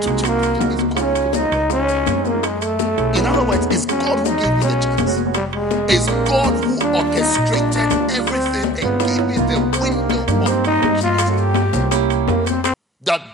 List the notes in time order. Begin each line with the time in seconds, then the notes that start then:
Already playing: G#3 G#4
0.05 C2 A#3 C4 D#4 F#4, high bongo, high conga, high timbale, maracas
0.23 A#3 C4 D#4 F#4, high bongo, high conga, high timbale, maracas
0.27 A#4
0.42 high bongo, high conga, high timbale, maracas
0.59 C#2 A#3 C4 D#4 F#4, high bongo, low bongo, high conga, low timbale, maracas
0.78 high bongo, high conga, high timbale, maracas
0.95 G#3 C#4 D#4 F4 C#5, high bongo, high timbale, maracas
1.15 high conga, high timbale, maracas
1.33 D#4 D#5, high bongo, high conga, low timbale, maracas
1.52 C#2, high bongo, high timbale, maracas
1.69 G#3 C#4 D#4 F4, high bongo, high conga, maracas
1.73 C#5
1.88 high bongo, high conga, maracas
2.06 F#2, high bongo, low bongo, high conga, high timbale, low timbale, maracas
2.15 G#3 C4 D#4 G#4
2.24 A#3 A#4, high bongo, high conga, maracas
2.33 G#3 C4 D#4 F4
2.43 G#3 G#4, high bongo, high conga, high timbale, maracas
2.61 A3 A4, high conga, high timbale, maracas
2.79 high bongo, high conga, low timbale, maracas
2.96 B1 A3 C#4 E4 G#4, high bongo, high conga, high timbale, maracas
3.15 A3 B3 C#4 D#4 G#4 B4, high bongo, high conga, high timbale, maracas
3.34 high bongo, high conga, high timbale
3.51 E2 A3 C#4 D#4 G#4, high bongo, high conga, low timbale, maracas
3.70 low bongo, high conga, low timbale, maracas
3.88 G#3 B3 C#4 F#4 C#5, high bongo, high conga, high timbale, maracas
4.07 high conga, high timbale
4.25 D#4 D#5, high bongo, high conga, low timbale, maracas
4.43 B1, high bongo, high timbale, maracas
4.62 G#3 B3 C#4 F#4 C#5, high bongo, high conga, maracas
4.80 high bongo, high conga
4.98 F1, high bongo, low bongo, high conga, high timbale, low timbale, maracas
5.06 G#3 B3 C#4 F#4
5.16 high bongo, high conga, maracas
5.25 G#3 B3 C#4 F#4
5.34 G3 G4, high bongo, high conga, high timbale, maracas
5.53 G#3 G#4, high conga, high timbale
5.71 high bongo, high conga, low timbale, maracas
5.89 A#1 G#3 A#3 D#4 G4, high bongo, high conga, high timbale, maracas
6.07 G#3 A#3 C4 D4 G4 A#4, high bongo, high conga, high timbale, maracas
6.26 high bongo, high conga, high timbale, maracas
6.43 D#2 G#3 C4 D4 A#4, high bongo, low bongo, high conga, low timbale, maracas
6.62 high bongo, high conga, high timbale, maracas
6.80 G3 A#3 D4 F4 D5, high bongo, high timbale, maracas
6.99 high conga, high timbale
7.17 D#4 D#5, high bongo, high conga, low timbale, maracas
7.35 A#1, high bongo, high timbale, maracas
7.53 G3 A#3 D4 F4 D5, high bongo, high conga, maracas
7.71 D4 D5, high bongo, high conga, maracas
7.90 D2, high bongo, low bongo, high conga, high timbale, low timbale, maracas
7.99 G3 A#3 D4 F4
8.08 high bongo, maracas
8.17 G3 A#3 D4 F4
8.27 C4 C5, high bongo, high timbale, maracas
8.46 high conga, high timbale
8.63 high bongo, high conga, low timbale, maracas
8.81 G1 G#3 B3 C4 D4 F4 B4, high bongo, high conga, high timbale, maracas
8.99 A#3 B3 D#4 F4, high bongo, high conga, high timbale, maracas
9.18 high bongo, high conga, high timbale
9.36 C2 A#3 B3 D#4 F4 A#4, high bongo, low bongo, high conga, maracas
9.54 B3 B4, high bongo, high conga, low timbale, maracas
9.73 C4 C5, high bongo, high conga, high timbale, maracas
9.81 A#3 D4 D#4 G4
9.91 A#3 A#4, high conga, maracas
10.10 high bongo, high conga, high timbale, low timbale, maracas
10.27 G2 A#3 D4 D#4 G4 A#4, high bongo, high conga, low conga, high timbale, maracas
10.45 A#3 C4 D#4 G4 C5, high bongo, high conga, maracas
10.64 D#4 D#5, high bongo, high timbale, maracas
10.82 high bongo, low bongo, high conga, high timbale, low timbale, maracas
11.01 F4 F5, high bongo, high conga, maracas
11.19 high bongo, high timbale, maracas
11.27 A#3 C#4 F4 F#4 A4 F#5
11.37 G4 G5, high conga, maracas
11.54 high bongo, high conga, high timbale, low timbale, maracas
11.72 C2 A#3 C#4 F4 C5, high bongo, high conga, maracas
11.91 A#3 C#4 E4 G4, high bongo, high conga, high timbale, maracas
12.10 high bongo, high conga, high timbale, maracas
12.28 F2 A#3 A#4, high bongo, low bongo, high conga, low timbale, maracas
12.45 C4 C5, high bongo, high conga, high timbale, maracas
12.64 C4 C5, high bongo, high conga, high timbale, maracas